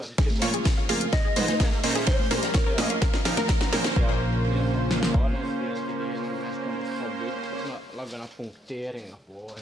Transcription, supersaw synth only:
0.42 0.49 A#2 medium
0.42 0.49 A#3 medium
0.42 0.49 F4 medium
0.42 0.49 C#5 medium
0.89 0.97 A#3 medium
0.89 0.97 F4 medium
0.89 0.97 F5 loud
1.36 1.44 A#2 medium
1.36 1.44 G#3 medium
1.36 1.44 D#4 medium
1.36 1.44 C5 loud
1.84 2.28 A#2 medium
1.84 2.28 A#3 medium
1.84 2.28 C#4 medium
1.84 2.28 C5 medium
2.31 2.38 A#2 medium
2.31 2.38 A#3 medium
2.31 2.38 C#4 medium
2.31 2.38 C5 medium
2.78 2.86 A#2 medium
2.78 2.86 A#3 medium
2.78 2.86 C#4 medium
2.78 2.86 D#5 loud
3.25 3.33 A#2 medium
3.25 3.33 F3 medium
3.25 3.33 D#4 medium
3.25 3.33 A#4 loud
3.73 4.17 A#2 medium
3.73 3.95 A#3 medium
3.73 3.95 C#4 medium
3.73 3.95 C5 medium
3.96 7.65 A#3 medium
3.96 7.65 C#4 medium
3.96 7.65 C5 medium

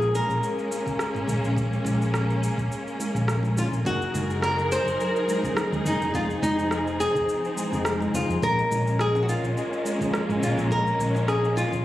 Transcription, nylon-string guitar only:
0.00 0.15 G#4 loud
0.15 1.25 A#4 medium
3.58 3.66 F4 medium
3.86 4.39 F#4 loud
4.43 4.72 A#4 medium
4.72 5.89 C5 loud
5.87 6.13 D#4 medium
6.15 6.22 F4 medium
6.43 7.01 D#4 medium
7.00 8.10 G#4 medium
8.15 8.41 F4 medium
8.43 8.96 A#4 loud
9.01 9.21 G#4 medium
9.23 9.29 F#4 medium
9.29 10.42 F4 medium
10.43 10.72 F4 medium
10.72 11.28 A#4 medium
11.28 11.55 G#4 medium
11.57 11.84 F4 medium

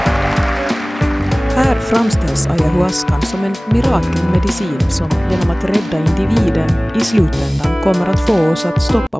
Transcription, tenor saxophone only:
0.06 0.53 D4 medium
0.57 0.68 C#4 medium
1.01 1.17 D4 medium
1.31 1.60 C#4 medium
1.64 2.10 A3 medium
7.64 7.92 E4 loud
7.94 8.85 D4 medium
8.90 9.07 C4 medium

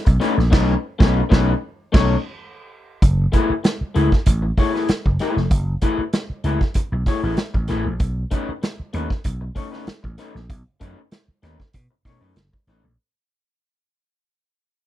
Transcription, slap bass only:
0.07 0.17 B1 medium
0.38 0.48 A#1 medium
0.53 0.74 B1 loud
1.00 1.21 B1 loud
1.31 1.52 B1 loud
1.94 2.15 B1 loud
3.02 3.25 F#1 loud
3.50 muted slap bass stroke soft
3.81 muted slap bass stroke medium
3.96 4.08 C#2 medium
4.26 4.50 A1 medium
4.89 muted slap bass stroke soft
5.06 5.16 F#1 loud
5.36 5.47 F1 medium
5.51 5.74 F#1 loud
5.98 muted slap bass stroke medium
6.30 muted slap bass stroke soft
6.44 6.56 C#2 loud
6.92 7.03 B1 medium
7.23 7.34 A1 medium
7.54 7.65 A1 medium
7.69 7.82 A1 medium
7.86 7.97 A#1 medium
8.00 8.23 B1 loud
8.49 muted slap bass stroke soft
8.80 muted slap bass stroke soft
8.94 9.06 D#2 medium
9.25 9.48 B1 medium
9.87 muted slap bass stroke soft
10.04 10.15 A1 loud
10.35 10.46 A#1 medium
10.50 10.62 B1 loud
10.81 10.93 F#2 loud
11.28 muted slap bass stroke soft
11.43 11.55 D#2 medium
11.74 11.86 B2 loud
12.05 12.17 B2 medium
12.21 12.32 F#2 medium
12.36 12.49 F#1 medium
12.67 12.80 A1 medium
12.84 12.95 A#1 medium

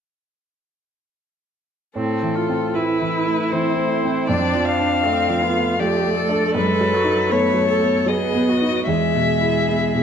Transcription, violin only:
1.96 2.75 A4 medium
2.74 3.53 B4 soft
3.51 4.27 C5 soft
4.27 4.66 D5 medium
4.65 5.81 F5 medium
5.80 6.54 D5 medium
6.55 7.33 B4 medium
7.31 8.09 C#5 medium
8.08 8.86 D#5 medium
8.86 10.02 E5 medium

